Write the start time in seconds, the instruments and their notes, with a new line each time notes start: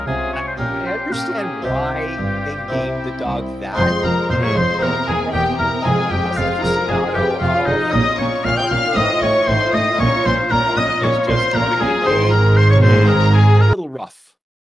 Already playing: harpsichord C#4 F4
0.07 double bass section C2, cello section C3, harpsichord C3, viola section C#4, violin section F4 G#5, oboe G#4
0.33 oboe C#5
0.48 oboe C5
0.57 double bass section A#1, cello section A#2, harpsichord A#2 C#4 G4, viola section C#4, violin section G4 G5, oboe A#4
0.87 oboe C5
1.11 double bass section A#2, cello section A#3, harpsichord A#3, viola section C#4, violin section G4 G5, oboe A#4
1.38 oboe G#4
1.62 double bass section C2, harpsichord C3 C4 F4, cello section C3, viola section C4, violin section F4 G5, oboe G4
2.18 double bass section G1, harpsichord G2, cello section G2
2.68 double bass section C2, harpsichord C3 C4 E4, cello section C3, viola section C4, violin section E4 G5
3.25 cello section C2, double bass section C2, harpsichord C2
3.73 harpsichord G#3 C4 F4
3.77 double bass section F1, harpsichord F2, cello section F2, viola section F3, violin section C5 C6, oboe C5
3.90 viola section G#3
4.03 double bass section F1, harpsichord F2, cello section F2, viola section F3, violin section A#4 A#5, oboe A#4
4.16 viola section G#3
4.30 double bass section F1, cello section F2, harpsichord F2, viola section F3, oboe C5, violin section C5 C6
4.42 viola section G#3, violin section C#5 C#6, oboe C#5
4.55 double bass section F1, harpsichord F2, cello section F2, viola section F3, violin section C5 C6, oboe C5
4.69 viola section G#3
4.79 double bass section E1, harpsichord E2 C4 G4, cello section E2, viola section A#3, violin section A#4 A#5, oboe A#4
4.95 viola section C4
5.08 double bass section E1, harpsichord E2, cello section E2, viola section A#3, violin section G#4 G#5, oboe G#4
5.21 viola section C4
5.33 double bass section E1, harpsichord E2, cello section E2, viola section A#3, violin section G4 G5, oboe G4
5.47 viola section C4
5.59 double bass section E1, cello section E2, harpsichord E2, viola section A#3, oboe A#4, violin section A#4 A#5
5.73 viola section C4
5.81 harpsichord G#3 C4 F4, oboe G#4, violin section G#5
5.85 double bass section F1, cello section F2, harpsichord F2, viola section G#4, violin section G#4
5.98 viola section F4
6.11 double bass section F1, harpsichord F2, cello section F2, oboe G4, violin section G4 G5, viola section G#4
6.24 viola section F4
6.37 double bass section F1, harpsichord F2, cello section F2, violin section F4 F5, oboe F4, viola section G#4
6.51 viola section F4
6.62 double bass section F1, cello section F2, harpsichord F2, viola section G#4, oboe A#4, violin section A#4 A#5
6.76 viola section F4
6.88 double bass section F1, cello section F2, harpsichord F2, oboe G#4, viola section G#4, violin section G#4 G#5
7.02 viola section F4
7.15 double bass section F1, cello section F2, harpsichord F2, oboe G4, violin section G4 G5, viola section G#4
7.28 viola section F4
7.40 double bass section F1, cello section F2, harpsichord F2, oboe F4, violin section F4 F5, viola section G#4
7.54 viola section F4
7.66 double bass section F1, cello section F2, harpsichord F2, oboe D#4, violin section D#4 D#5, viola section G#4
7.80 viola section F4
7.89 harpsichord A#2 C#4 F4, cello section A#2, viola section C#4, oboe D#5, violin section D#5 D#6
7.94 double bass section A#1
8.06 viola section F4
8.18 double bass section A#1, harpsichord A#2, cello section A#2, viola section C#4, oboe C#5, violin section C#5 C#6
8.32 viola section F4
8.44 double bass section A#1, harpsichord A#2, cello section A#2, viola section C#4, oboe F5, violin section F5 F6
8.57 viola section F4, oboe G5, violin section G5 G6
8.70 double bass section A#1, harpsichord A#2, cello section A#2, viola section C#4, oboe F5, violin section F5 F6
8.84 viola section F4
8.93 cello section A2, harpsichord A2 C4 F4, oboe D#5
8.97 double bass section A1, viola section D#4, violin section D#5 D#6
9.09 viola section F4
9.21 double bass section A1, harpsichord A2, cello section A2, viola section D#4, violin section C#5 C#6, oboe C#5
9.36 viola section F4
9.47 double bass section A1, cello section A2, harpsichord A2, viola section D#4, oboe C5, violin section C5 C6
9.62 viola section F4
9.73 double bass section A1, cello section A2, harpsichord A2, viola section D#4, oboe D#5, violin section D#5 D#6
9.88 viola section F4
9.95 harpsichord A#3 C#4 F4
9.99 double bass section A#1, cello section A#2, harpsichord A#2, viola section C#4, oboe C#5, violin section C#5 C#6
10.13 viola section F4
10.25 double bass section A#1, cello section A#2, harpsichord A#2, viola section C#4, violin section C5 C6, oboe C5
10.39 viola section F4
10.51 double bass section A#1, cello section A#2, harpsichord A#2, viola section C#4, oboe A#4, violin section A#4 A#5
10.65 viola section F4
10.77 double bass section A#1, harpsichord A#2, cello section A#2, viola section C#4, violin section D#5 D#6, oboe D#5
10.90 viola section F4
11.02 double bass section A#1, harpsichord A#2, cello section A#2, viola section C#4, violin section C#5 C#6, oboe C#5
11.16 viola section F4
11.28 double bass section A#1, cello section A#2, harpsichord A#2, viola section C#4, violin section C5 C6, oboe C5
11.42 viola section F4
11.53 double bass section A#1, cello section A#2, harpsichord A#2, viola section C#4, violin section A#4 A#5, oboe A#4
11.67 viola section F4
11.80 double bass section A#1, harpsichord A#2, cello section A#2, viola section C#4, violin section G#4 G#5, oboe G#4
11.94 viola section F4
12.01 harpsichord C4 D#4 G#4, violin section C6
12.06 double bass section G#1, cello section G#2, harpsichord G#2, viola section G#4, violin section C5, oboe C5
12.31 oboe A#4, violin section A#4 A#5
12.57 oboe C5, violin section C5 C6
12.71 oboe C#5, violin section C#5 C#6
12.83 oboe C5, violin section C5 C6
13.05 harpsichord C4 F4 G#4
13.09 oboe A#4, violin section A#4 A#5
13.35 oboe G#4, violin section G#4 G#5
13.61 viola section F4, oboe A#4, violin section A#4 A#5